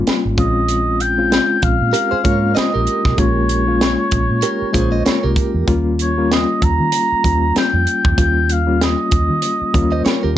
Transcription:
Already playing: G3 A#3 C#4 F4
0.07 snare, closed hi-hat
0.25 G#1
0.37 A#1 G#3 C4 C#4 F4 D#5, kick, closed hi-hat
0.68 closed hi-hat
1.00 G5, closed hi-hat
1.18 G#3 C4 C#4 F4
1.32 snare, closed hi-hat
1.62 A#1 F5, kick, closed hi-hat
1.81 A#2
1.93 G4 A#4, closed hi-hat
2.11 G#4 C5, muted fingered electric bass stroke
2.24 G#2 G#3 A#3 C#4 F4 A#4 C#5, kick, closed hi-hat
2.55 C5 D#5, muted fingered electric bass stroke, snare, closed hi-hat
2.74 A#1 G4 A#4
2.87 closed hi-hat
3.05 B1, kick, snare
3.17 A#1 G#3 A#3 C#4 F4 C#5, kick, closed hi-hat
3.49 closed hi-hat
3.67 G#3 A#3 C#4 F4
3.81 snare, closed hi-hat
4.11 A#1, kick, closed hi-hat
4.31 A#2
4.42 G4 A#4, closed hi-hat
4.62 muted fingered electric bass stroke
4.73 A#1 G#3 A#3 C#4 F4 G#4 C5, kick, closed hi-hat
4.92 C5 D#5
5.05 A#4 C#5, muted fingered electric bass stroke, snare, closed hi-hat
5.23 C2 G4 A#4
5.36 kick, closed hi-hat
5.54 E2
5.67 D#2 G3 A#3 C#4 F4, kick, closed hi-hat
5.99 C#5, closed hi-hat
6.17 G3 A#3 C#4 F4
6.32 D#5, snare, closed hi-hat
6.62 D#2 A#5, kick, closed hi-hat
6.80 D#3
6.92 closed hi-hat
7.12 muted fingered electric bass stroke
7.24 D#2 G3 A#3 C#4 F4, kick, closed hi-hat
7.56 G5, snare, closed hi-hat
7.73 F2
7.87 closed hi-hat
8.05 E2, kick
8.17 D#2 G3 A#3 C#4 F4 G5, kick, closed hi-hat
8.49 F5, closed hi-hat
8.67 G3 A#3 C#4 F4
8.81 D#5, snare, closed hi-hat
9.11 D#2, kick, closed hi-hat
9.30 D#3
9.42 closed hi-hat
9.62 muted fingered electric bass stroke
9.74 D#2 G3 A#3 C#4 F4, kick, closed hi-hat
9.92 C5 D#5
10.05 A#4 C#5, muted fingered electric bass stroke, snare, closed hi-hat
10.23 D#2 G4 A#4

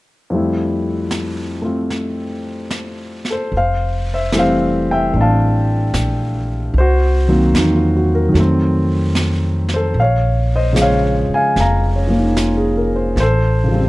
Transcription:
0.30 F2 F3 G3 A3, brush sweep
0.35 E4
1.11 snare, hi-hat pedal
1.62 A3 C4 F4
1.90 brush sweep, snare
2.71 snare, hi-hat pedal
3.25 snare
3.30 A4 C5
3.51 F1, brush sweep
3.57 C5 F5
4.14 C5 E5
4.32 E3 G3 A3, snare, hi-hat pedal
4.36 C4 C5 F5
4.91 E5 G5
5.13 A1 A3 C4 D4, brush sweep
5.21 F5 A5
5.94 A#1, snare, hi-hat pedal
6.74 C2, brush sweep
6.78 F#4 C5
7.28 D#3 F#3 A#3 C4
7.54 E2 D#4, snare, hi-hat pedal
7.75 F4
7.96 F#4
8.15 A#4
8.29 D#3 F#3
8.34 F2 A3, brush sweep, snare
8.40 C4
9.15 snare, hi-hat pedal
9.69 snare
9.74 A4 C5
9.94 A#1, brush sweep
10.00 C#5 F5
10.56 C5 D#5
10.73 C#3 F3 G#3, snare, hi-hat pedal
10.82 C#5 F5
11.29 muted upright bass stroke
11.34 F5 G#5
11.56 F1, brush sweep, snare
11.60 F5 A#5
11.96 C#4
12.07 F3 A#3
12.17 D#4
12.37 F4, snare, hi-hat pedal
12.57 G#4
12.77 A#4
12.96 C5
13.16 A1, brush sweep, snare
13.20 A4 C5
13.64 C#3
13.68 F3
13.72 G3 C4

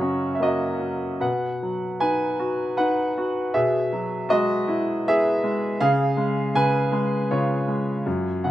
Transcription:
Already playing: F#2 C#3 F#3 F#4 C#5 D#5
0.01 C#4
0.35 E5
0.40 A#3 F#4 D#5
0.80 F#3
1.20 B2 B4 F#5
1.63 F#3
2.00 D#4 B4 G#5
2.39 F#4
2.77 D#4 B4 F#5
3.18 F#4
3.54 B2 G#4 E5
3.93 F#3
4.29 G#3 F#4 D#5
4.68 E4
5.06 B3 G#4 E5
5.44 G#3
5.81 C#3 G#4 F5
6.17 G#3
6.55 C#3 B4 G#5
6.92 G#3
7.31 C#3 F4 C#5
7.68 G#3
8.06 F#2
8.44 C#3 F#5

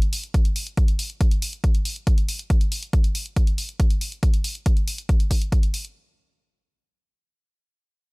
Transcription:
0.02 closed hi-hat
0.13 open hi-hat
0.24 closed hi-hat
0.34 kick, closed hi-hat
0.45 closed hi-hat
0.56 open hi-hat
0.67 closed hi-hat
0.77 kick, closed hi-hat
0.88 closed hi-hat
0.99 open hi-hat
1.10 closed hi-hat
1.21 kick, closed hi-hat
1.31 closed hi-hat
1.42 open hi-hat
1.53 closed hi-hat
1.64 kick, closed hi-hat
1.75 closed hi-hat
1.85 open hi-hat
1.96 closed hi-hat
2.07 kick, closed hi-hat
2.18 closed hi-hat
2.29 open hi-hat
2.39 closed hi-hat
2.50 kick, closed hi-hat
2.61 closed hi-hat
2.72 open hi-hat
2.83 closed hi-hat
2.93 kick, closed hi-hat
3.04 closed hi-hat
3.15 open hi-hat
3.26 closed hi-hat
3.36 kick, closed hi-hat
3.47 closed hi-hat
3.58 open hi-hat
3.69 closed hi-hat
3.80 kick, closed hi-hat
3.90 closed hi-hat
4.01 open hi-hat
4.12 closed hi-hat
4.23 kick, closed hi-hat
4.34 closed hi-hat
4.44 open hi-hat
4.55 closed hi-hat
4.66 kick, closed hi-hat
4.77 closed hi-hat
4.88 open hi-hat
4.98 closed hi-hat
5.09 kick, closed hi-hat
5.20 closed hi-hat
5.31 kick, open hi-hat
5.42 closed hi-hat
5.52 kick, closed hi-hat
5.63 closed hi-hat
5.74 open hi-hat
5.85 closed hi-hat

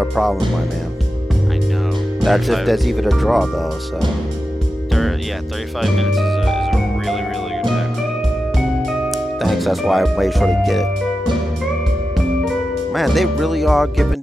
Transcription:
Already playing: C2 D#4 G4 A#4 C5 D5
0.10 closed hi-hat
0.40 A#1, snare, closed hi-hat
0.71 closed hi-hat
1.01 kick, closed hi-hat
1.31 G1, kick, closed hi-hat
1.61 closed hi-hat
1.91 snare, closed hi-hat
2.20 A#1, snare, closed hi-hat
2.51 closed hi-hat
2.80 kick, snare, closed hi-hat
3.10 C2 D#4 G4 A#4 C5 D6, kick, closed hi-hat
3.41 closed hi-hat
3.71 closed hi-hat
4.01 D2, snare, closed hi-hat
4.31 closed hi-hat
4.61 kick, closed hi-hat
4.92 D#2, kick, closed hi-hat
5.22 closed hi-hat
5.52 closed hi-hat
5.82 G2, snare, closed hi-hat
5.88 D5
6.12 closed hi-hat
6.17 D#5
6.43 kick, snare, closed hi-hat
6.47 G5
6.71 G#2 D#4 F#4 G#4 A#4 C5, kick, closed hi-hat
6.75 C5 F#5
7.03 F#5, closed hi-hat
7.33 closed hi-hat
7.50 F5
7.64 A#2, snare, closed hi-hat
7.68 D#5
7.94 D#5, closed hi-hat
8.24 kick, closed hi-hat
8.54 C3 F#5, kick, closed hi-hat
8.84 D#5, closed hi-hat
9.14 closed hi-hat
9.45 F2, snare, closed hi-hat
9.49 C5
9.75 D#5, closed hi-hat
10.05 kick, closed hi-hat
10.34 G2 D4 F4 G4 B4 D5, kick, closed hi-hat
10.41 F5
10.66 closed hi-hat
10.70 D5
10.96 closed hi-hat
11.01 B4
11.26 D#2, snare, closed hi-hat
11.31 D5
11.56 closed hi-hat
11.61 D5
11.86 kick, closed hi-hat
12.17 F2 D5, kick, closed hi-hat
12.43 A#4, closed hi-hat
12.50 B4
12.77 closed hi-hat
13.07 D2 D5, snare, closed hi-hat
13.37 closed hi-hat
13.67 kick, closed hi-hat
13.97 C2 C4 D#4 G4 A#4 D5, kick, closed hi-hat

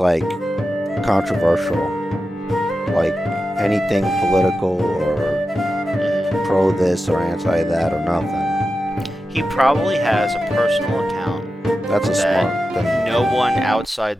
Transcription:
0.20 G2 D3 A#4, frame drum
0.40 C5, frame drum
0.58 D5, frame drum
0.88 E5
0.97 F5, frame drum
1.26 E5
1.34 D5, frame drum
1.54 frame drum
1.64 D5
1.73 A#4, frame drum
2.11 frame drum
2.50 A#4, frame drum
2.69 C5, frame drum
2.87 D5, frame drum
3.17 E5
3.25 F5, frame drum
3.55 F5
3.64 E5, frame drum
3.84 frame drum
3.94 D5
4.02 G5, frame drum
4.41 frame drum
4.60 frame drum
4.78 G2 D3 A#4, frame drum
4.99 C5, frame drum
5.17 D5, frame drum
5.48 E5
5.55 F5, frame drum
5.86 E5
5.93 D5, frame drum
6.12 frame drum
6.23 D5
6.31 A#4, frame drum
6.69 frame drum
7.07 A#4, frame drum
7.27 frame drum
7.45 D5, frame drum
7.76 E5
7.82 F5, frame drum
8.15 A5
8.21 G5, frame drum
8.40 frame drum
8.60 frame drum
8.78 frame drum
8.97 frame drum
9.36 G2 D3 A#3 A#4, frame drum
9.55 C4 C5, frame drum
9.75 D4 D5, frame drum
10.02 E4 E5
10.12 F4 F5, frame drum
10.41 E4 E5
10.50 D4 D5, frame drum
10.69 frame drum
10.79 D4 D5
10.88 A#3 A#4, frame drum
11.27 frame drum
11.65 A#3 A#4, frame drum
11.84 C4 C5, frame drum
12.03 D4 D5, frame drum
12.31 E4
12.35 E5
12.41 F4 F5, frame drum
12.70 F4 F5
12.79 E4, frame drum
12.83 E5
12.99 frame drum
13.09 D4 D5
13.17 G4, frame drum
13.21 G5
13.55 C4, frame drum

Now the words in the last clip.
like controversial, like anything political or hmm pro this or anti that or nothing. He probably has a personal account That's a That smart thing. no do. one outside